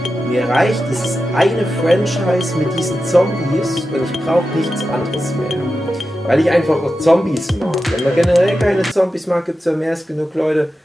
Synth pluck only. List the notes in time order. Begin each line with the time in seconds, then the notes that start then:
0.05 F#4
0.18 E4
0.42 B4
0.80 D5
0.92 F#4
1.04 E4
1.29 F#4
1.42 F#4
1.54 E4
1.79 B4
2.16 D5
2.28 F#4
2.41 E4
2.66 F#4
2.78 F#4
2.90 E4
3.15 B4
3.52 C#5
3.65 E4
3.77 D#4
4.02 E4
4.14 E4
4.27 D#4
4.52 G#4
4.89 C#5
5.01 E4
5.14 D#4
5.38 F#4
5.51 F#4
5.63 D#4
5.88 A#4
6.25 C#5
6.38 F#4
6.50 D#4
6.62 A#4
6.75 G#4
6.87 A#4
7.00 D#4
7.24 D#4
7.37 E4
7.62 F#4
7.74 F#4
7.86 E4
8.11 B4
8.48 D5
8.61 F#4
8.73 E4